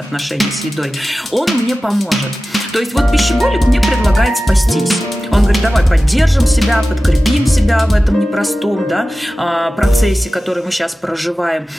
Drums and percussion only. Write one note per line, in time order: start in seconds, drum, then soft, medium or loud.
0.19 closed hi-hat medium
0.29 closed hi-hat medium
0.40 finger snap medium
0.40 snare loud
0.40 closed hi-hat medium
0.51 closed hi-hat medium
0.61 closed hi-hat medium
0.72 closed hi-hat medium
0.83 closed hi-hat soft
0.94 closed hi-hat medium
1.05 closed hi-hat medium
1.26 closed hi-hat medium
1.37 closed hi-hat medium
1.47 finger snap medium
1.47 snare loud
1.47 closed hi-hat soft
1.58 closed hi-hat medium
1.69 closed hi-hat medium
1.90 open hi-hat medium
2.01 closed hi-hat medium
2.12 finger snap medium
2.12 snare loud
2.12 closed hi-hat medium
2.22 closed hi-hat medium
2.33 closed hi-hat medium
2.44 closed hi-hat medium
2.54 finger snap medium
2.54 snare loud
2.54 closed hi-hat soft
2.62 closed hi-hat medium
2.69 closed hi-hat medium
2.76 closed hi-hat medium
2.97 kick loud
2.97 closed hi-hat medium
3.08 closed hi-hat medium
3.19 finger snap medium
3.19 snare loud
3.19 closed hi-hat medium
3.29 closed hi-hat medium
3.40 closed hi-hat medium
3.62 kick loud
3.62 closed hi-hat medium
3.72 closed hi-hat medium
3.83 finger snap medium
3.83 snare loud
3.83 closed hi-hat medium
3.94 closed hi-hat medium
4.04 kick loud
4.04 closed hi-hat medium
4.15 closed hi-hat medium
4.26 closed hi-hat soft
4.37 closed hi-hat medium
4.47 kick loud
4.47 closed hi-hat medium
4.69 closed hi-hat medium
4.79 closed hi-hat medium
4.90 finger snap medium
4.90 snare loud
4.90 closed hi-hat medium
5.01 closed hi-hat medium
5.12 closed hi-hat medium
5.33 kick loud
5.33 open hi-hat medium
5.44 closed hi-hat medium
5.54 finger snap medium
5.54 snare loud
5.54 closed hi-hat medium
5.65 closed hi-hat medium
5.76 kick loud
5.76 closed hi-hat medium
5.87 kick loud
5.87 closed hi-hat medium
5.97 closed hi-hat soft
6.08 closed hi-hat medium
6.19 kick loud
6.19 closed hi-hat medium
6.40 kick loud
6.40 closed hi-hat medium
6.51 closed hi-hat medium
6.61 finger snap medium
6.61 snare loud
6.61 closed hi-hat medium
6.72 closed hi-hat medium
6.83 closed hi-hat medium
7.04 kick medium
7.04 closed hi-hat medium
7.15 closed hi-hat medium
7.26 finger snap medium
7.26 snare loud
7.26 closed hi-hat medium
7.37 closed hi-hat medium
7.47 kick loud
7.47 closed hi-hat medium
7.58 closed hi-hat medium
7.69 closed hi-hat soft
7.79 closed hi-hat medium
7.90 kick loud
7.90 closed hi-hat medium
9.83 kick loud
9.83 crash medium